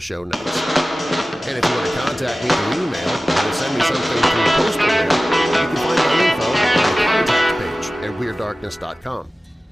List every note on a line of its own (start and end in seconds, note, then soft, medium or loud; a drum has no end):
0.33 0.49 E1 loud
0.33 kick loud
0.33 closed hi-hat medium
0.46 snare soft
0.55 snare soft
0.55 closed hi-hat medium
0.68 snare soft
0.76 snare loud
0.76 clap loud
0.76 closed hi-hat medium
0.99 2.35 D1 loud
0.99 closed hi-hat medium
1.11 snare medium
1.20 kick loud
1.20 closed hi-hat medium
1.33 kick medium
1.42 closed hi-hat medium
1.64 snare loud
1.64 clap loud
1.64 closed hi-hat medium
1.85 closed hi-hat medium
1.98 closed hi-hat soft
2.07 kick loud
2.07 closed hi-hat medium
2.28 closed hi-hat medium
2.41 2.68 E1 medium
2.41 closed hi-hat soft
2.50 snare loud
2.50 clap loud
2.50 closed hi-hat medium
2.63 closed hi-hat soft
2.72 4.09 D1 loud
2.72 kick medium
2.72 closed hi-hat medium
2.94 closed hi-hat medium
3.06 snare soft
3.15 kick medium
3.15 closed hi-hat medium
3.28 snare loud
3.37 clap loud
3.37 closed hi-hat medium
3.59 closed hi-hat medium
3.81 7.25 E3 medium
3.81 3.87 E3 medium
3.81 7.25 B3 medium
3.81 7.25 D4 medium
3.81 7.25 F#4 medium
3.81 7.25 G#4 medium
3.81 kick loud
3.81 closed hi-hat medium
3.93 snare medium
4.03 snare soft
4.03 closed hi-hat medium
4.15 4.41 E1 medium
4.15 snare soft
4.24 4.30 E3 loud
4.24 snare loud
4.24 clap loud
4.24 closed hi-hat loud
4.37 4.45 E3 medium
4.46 5.03 D1 loud
4.46 4.56 E4 loud
4.46 snare loud
4.46 closed hi-hat medium
4.59 snare loud
4.59 closed hi-hat medium
4.67 kick loud
4.67 closed hi-hat medium
4.80 4.89 G#3 medium
4.80 kick medium
4.89 4.99 A3 loud
4.89 closed hi-hat medium
5.02 5.61 B1 loud
5.11 snare loud
5.11 clap loud
5.11 closed hi-hat medium
5.33 5.43 E3 loud
5.33 closed hi-hat medium
5.46 closed hi-hat soft
5.54 5.61 E3 medium
5.54 kick loud
5.54 closed hi-hat medium
5.76 closed hi-hat medium
5.89 6.15 E1 medium
5.89 closed hi-hat soft
5.98 6.04 E3 loud
5.98 snare loud
5.98 clap loud
5.98 closed hi-hat medium
6.11 6.19 E3 medium
6.11 closed hi-hat soft
6.20 7.24 D1 loud
6.20 6.30 E4 loud
6.20 kick medium
6.20 closed hi-hat medium
6.41 closed hi-hat medium
6.54 6.63 G#3 medium
6.54 snare soft
6.63 6.74 B3 medium
6.63 kick loud
6.63 closed hi-hat medium
6.76 6.81 G#3 medium
6.76 snare loud
6.85 clap loud
6.85 closed hi-hat medium
6.98 7.05 G#3 medium
7.07 7.19 A3 medium
7.29 7.49 E1 loud
7.29 7.49 E3 medium
7.29 kick loud
7.29 splash medium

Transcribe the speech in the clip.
show notes. And if you want to contact me through email or send me something through postal mail, you can find my info on the contact page at WeirdDarkness.com.